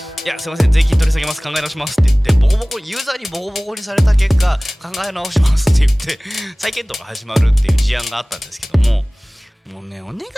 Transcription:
0.18 closed hi-hat medium
0.39 closed hi-hat soft
0.60 kick loud
0.60 closed hi-hat medium
0.81 closed hi-hat soft
0.93 kick medium
0.93 closed hi-hat soft
1.02 closed hi-hat medium
1.24 closed hi-hat soft
1.27 closed hi-hat medium
1.31 closed hi-hat medium
1.56 closed hi-hat medium
1.66 closed hi-hat soft
1.87 closed hi-hat medium
1.98 kick medium
2.08 closed hi-hat soft
2.29 kick loud
2.29 closed hi-hat medium
2.50 closed hi-hat soft
2.62 closed hi-hat soft
2.71 closed hi-hat medium
2.92 closed hi-hat soft
2.96 closed hi-hat medium
3.00 closed hi-hat medium
3.25 closed hi-hat medium
3.35 closed hi-hat soft
3.56 closed hi-hat medium
3.77 closed hi-hat soft
3.98 kick loud
3.98 closed hi-hat medium
4.19 closed hi-hat soft
4.31 kick medium
4.31 closed hi-hat soft
4.40 closed hi-hat medium
4.62 closed hi-hat soft
4.65 closed hi-hat medium
4.69 closed hi-hat medium
4.94 closed hi-hat medium
5.04 closed hi-hat soft
5.25 closed hi-hat medium
5.36 kick medium
5.46 closed hi-hat soft
5.67 kick loud
5.67 closed hi-hat medium
5.88 closed hi-hat soft
6.00 closed hi-hat soft
6.09 closed hi-hat medium
6.31 closed hi-hat soft
6.34 closed hi-hat medium
6.38 closed hi-hat medium
6.63 closed hi-hat medium
6.73 closed hi-hat soft
6.94 closed hi-hat medium
7.15 closed hi-hat soft
7.36 kick loud
7.36 closed hi-hat medium
7.57 closed hi-hat soft
7.69 kick medium
7.69 closed hi-hat soft
7.78 closed hi-hat medium
8.00 closed hi-hat soft
8.03 closed hi-hat medium
8.07 closed hi-hat medium
8.32 closed hi-hat medium
8.42 closed hi-hat medium
8.63 closed hi-hat medium
8.74 kick medium
8.84 closed hi-hat soft

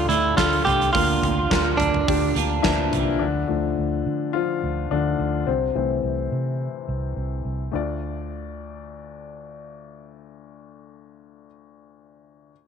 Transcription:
0.00 0.95 D3 medium
0.00 0.36 D4 medium
0.00 0.11 F4 medium
0.00 0.36 F4 medium
0.00 0.96 G4 loud
0.00 0.37 A4 medium
0.09 0.32 D2 loud
0.09 0.36 A3 medium
0.09 0.37 D4 medium
0.09 0.35 E4 medium
0.09 0.38 F4 medium
0.09 0.39 A4 medium
0.09 hi-hat pedal medium
0.09 open hi-hat medium
0.36 0.61 D2 loud
0.36 0.65 A3 medium
0.36 0.85 D4 medium
0.36 0.66 D4 medium
0.36 0.85 F4 medium
0.36 0.64 F4 medium
0.36 0.67 F4 medium
0.36 0.85 A4 medium
0.36 0.67 A4 medium
0.36 kick loud
0.36 snare loud
0.36 hi-hat pedal medium
0.36 open hi-hat medium
0.53 open hi-hat medium
0.65 0.89 C2 medium
0.65 0.94 A3 medium
0.65 0.94 D4 medium
0.65 0.95 F4 medium
0.65 0.92 G4 medium
0.65 floor tom medium
0.65 hi-hat pedal medium
0.65 open hi-hat medium
0.69 0.96 A4 medium
0.81 hi-hat pedal medium
0.93 1.18 D2 loud
0.93 1.37 D3 medium
0.93 1.75 D3 medium
0.93 1.37 A#3 medium
0.93 1.42 D4 medium
0.93 1.37 D4 medium
0.93 1.81 F4 medium
0.93 1.42 F4 medium
0.93 1.36 F4 medium
0.93 1.42 A#4 medium
0.93 1.35 A#4 medium
0.93 kick loud
0.93 hi-hat pedal medium
0.93 open hi-hat loud
1.23 1.46 D2 loud
1.23 floor tom medium
1.23 hi-hat pedal medium
1.23 open hi-hat medium
1.36 2.36 D4 soft
1.36 2.37 F4 medium
1.36 2.35 A#4 medium
1.50 1.74 D2 loud
1.50 1.98 D4 medium
1.50 1.99 F4 medium
1.50 1.99 A#4 medium
1.50 kick loud
1.50 snare loud
1.50 hi-hat pedal medium
1.50 open hi-hat medium
1.77 2.02 D2 loud
1.77 2.87 D4 medium
1.77 floor tom medium
1.77 hi-hat pedal medium
1.77 open hi-hat medium
1.94 floor tom medium
2.07 2.31 D2 loud
2.07 2.55 D4 medium
2.07 2.55 F4 medium
2.07 2.55 G4 medium
2.07 kick loud
2.07 hi-hat pedal medium
2.07 open hi-hat medium
2.35 2.59 D2 loud
2.35 2.63 A#3 medium
2.35 2.64 D4 medium
2.35 2.65 F4 medium
2.35 2.65 A#4 medium
2.35 hi-hat pedal medium
2.35 open hi-hat medium
2.62 2.88 D2 medium
2.62 3.17 E3 medium
2.62 3.12 F3 medium
2.62 2.92 A#3 medium
2.62 3.11 D4 medium
2.62 2.92 D4 medium
2.62 3.22 E4 loud
2.62 2.93 F4 medium
2.62 3.12 A#4 loud
2.62 kick loud
2.62 snare loud
2.62 hi-hat pedal medium
2.62 open hi-hat medium
2.67 2.94 A#4 medium
2.92 3.16 C2 medium
2.92 3.21 A#3 medium
2.92 3.21 D4 medium
2.92 3.22 F4 medium
2.92 3.23 A#4 medium
2.92 floor tom medium
2.92 hi-hat pedal medium
2.92 open hi-hat medium
3.19 3.44 D2 medium
3.19 4.30 D3 medium
3.19 3.47 D4 medium
3.48 3.73 D2 medium
3.48 4.29 F3 soft
3.48 4.30 A3 soft
3.48 4.30 D4 medium
3.78 4.01 D2 medium
4.06 4.41 D3 medium
4.33 4.87 F3 medium
4.33 4.92 F4 medium
4.64 4.86 D2 medium
4.91 5.14 D2 medium
4.91 5.45 D3 medium
4.91 5.17 F3 soft
4.91 5.17 A3 soft
4.91 5.17 D4 medium
5.19 5.42 D2 medium
5.47 5.71 C2 medium
5.47 7.14 C3 soft
5.47 5.75 C4 medium
5.75 5.99 C2 medium
5.75 6.13 E3 soft
5.75 6.13 A3 soft
5.75 6.14 C4 medium
6.03 6.27 C2 medium
6.32 6.67 C3 medium
6.89 7.12 C2 medium
7.17 7.40 C2 medium
7.45 7.68 C2 medium
7.71 11.46 D2 medium
7.71 11.46 A3 medium
7.71 11.46 D4 medium
7.71 11.47 F4 medium
7.71 11.48 D5 medium

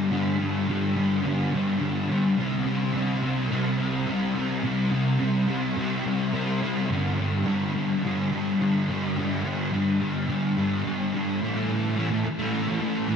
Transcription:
0.00 0.11 G3 medium
0.10 0.66 G2 medium
0.10 0.41 D3 medium
0.10 0.38 G3 medium
0.39 0.67 D3 medium
0.39 0.70 G3 medium
0.68 1.23 G2 medium
0.68 0.97 D3 medium
0.68 0.96 G3 medium
0.96 1.24 D3 medium
0.96 1.26 G3 medium
1.24 1.78 G2 medium
1.24 1.54 D3 loud
1.24 1.52 G3 loud
1.53 1.79 D3 medium
1.53 1.82 G3 medium
1.80 2.35 G2 medium
1.80 2.10 D3 medium
1.80 2.09 G3 medium
2.09 2.37 D3 medium
2.09 2.38 G3 medium
2.37 2.93 C3 medium
2.37 2.68 G3 medium
2.37 2.66 C4 medium
2.67 2.95 G3 medium
2.67 2.96 C4 medium
2.93 3.49 C3 medium
2.93 3.25 G3 medium
2.93 3.22 C4 medium
3.23 3.51 G3 medium
3.23 3.51 C4 medium
3.50 4.05 C3 medium
3.50 3.79 G3 loud
3.50 3.77 C4 loud
3.78 4.08 G3 medium
3.78 4.08 C4 medium
4.06 4.62 C3 medium
4.06 4.37 G3 medium
4.06 4.34 C4 medium
4.35 4.64 G3 medium
4.35 4.65 C4 medium
4.63 5.18 C3 medium
4.63 4.93 G3 medium
4.63 4.90 C4 medium
4.91 5.20 G3 medium
4.91 5.21 C4 medium
5.19 5.76 C3 medium
5.19 5.49 G3 medium
5.19 5.46 C4 medium
5.47 5.78 G3 medium
5.47 5.78 C4 medium
5.77 6.31 C3 medium
5.77 6.08 G3 loud
5.77 6.05 C4 loud
6.06 6.33 G3 medium
6.06 6.33 C4 medium
6.32 6.87 C3 medium
6.32 6.63 G3 medium
6.32 6.61 C4 medium
6.62 6.91 G3 medium
6.62 6.88 C4 medium
6.89 7.44 G2 medium
6.89 7.20 D3 medium
6.89 7.18 G3 medium
7.18 7.45 D3 medium
7.18 7.47 G3 medium
7.45 8.02 G2 medium
7.45 7.76 D3 medium
7.45 7.74 G3 medium
7.75 8.03 D3 medium
7.75 8.05 G3 medium
8.03 8.59 G2 medium
8.03 8.34 D3 loud
8.03 8.31 G3 loud
8.32 8.60 D3 medium
8.32 8.62 G3 medium
8.60 9.15 G2 medium
8.60 8.90 D3 medium
8.60 8.88 G3 medium
8.89 9.17 D3 medium
8.89 9.18 G3 medium
9.17 9.71 G2 medium
9.17 9.45 D3 medium
9.17 9.43 G3 medium
9.44 9.72 D3 medium
9.44 9.73 G3 medium
9.72 10.26 G2 medium
9.72 10.02 D3 medium
9.72 10.00 G3 medium
10.01 10.27 D3 medium
10.01 10.29 G3 medium
10.27 10.83 G2 medium
10.27 10.57 D3 medium
10.27 10.55 G3 loud
10.57 10.85 D3 medium
10.57 10.85 G3 medium
10.85 11.38 G2 medium
10.85 11.15 D3 medium
10.85 11.13 G3 medium
11.14 11.40 D3 medium
11.14 11.39 G3 medium
11.42 11.96 A2 medium
11.42 11.57 E3 medium
11.42 11.55 A3 medium
11.56 11.98 E3 medium
11.56 11.98 A3 medium
11.97 12.25 A2 medium
11.97 12.13 E3 medium
11.97 12.10 A3 loud
12.10 12.26 E3 medium
12.10 12.26 A3 medium
12.26 muted distorted electric guitar stroke soft
12.39 12.70 E3 medium
12.39 12.66 A3 medium
12.67 12.81 E3 medium
12.67 12.81 A3 medium
12.80 13.07 A2 medium
12.80 13.09 E3 medium
12.80 13.09 A3 medium
13.08 13.16 A2 loud
13.08 13.16 E3 loud
13.08 13.16 A3 medium

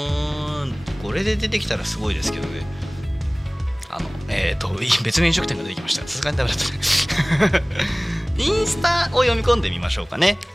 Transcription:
0.09 0.84 F#1 medium
0.09 kick loud
0.09 ride medium
0.32 snare soft
0.48 ride medium
0.71 snare soft
0.87 1.62 F#1 medium
0.87 snare loud
0.87 ride medium
1.09 ride soft
1.26 kick medium
1.26 ride medium
1.65 2.00 A1 loud
1.65 ride medium
1.87 ride soft
2.04 3.56 F#1 medium
2.04 kick medium
2.04 ride medium
2.24 2.56 A3 medium
2.24 2.56 C#4 medium
2.24 2.57 E4 medium
2.28 2.58 G#4 loud
2.43 snare loud
2.43 ride medium
2.82 snare soft
2.82 ride medium
3.04 kick medium
3.21 kick loud
3.21 ride medium
3.60 kick loud
3.60 ride medium
3.99 4.74 F#1 medium
3.99 snare loud
3.99 ride medium
4.21 ride soft
4.38 kick medium
4.38 ride medium
4.60 ride soft
4.78 ride medium
5.16 kick medium
5.16 ride medium
5.35 5.53 F#1 loud
5.35 5.67 A3 loud
5.35 5.68 C#4 medium
5.35 5.69 E4 medium
5.35 ride soft
5.39 5.69 G#4 loud
5.55 open hi-hat medium
5.77 snare loud
5.94 snare soft
5.94 ride medium
6.33 7.07 F#1 loud
6.33 kick loud
6.33 ride medium
6.56 snare medium
6.72 ride medium
6.94 snare soft
7.10 7.85 F#1 medium
7.10 snare loud
7.10 ride medium
7.33 ride soft
7.49 kick medium
7.49 ride medium
7.88 8.23 A1 loud
7.88 ride medium
8.10 ride soft
8.27 9.80 F#1 medium
8.27 kick loud
8.27 ride medium
8.47 8.79 A3 loud
8.47 8.79 C#4 medium
8.47 8.80 E4 medium
8.51 8.81 G#4 loud
8.66 snare loud
8.66 ride medium
9.05 snare soft
9.05 ride medium
9.27 kick medium
9.44 kick loud
9.44 ride medium
9.83 kick loud
9.83 ride medium

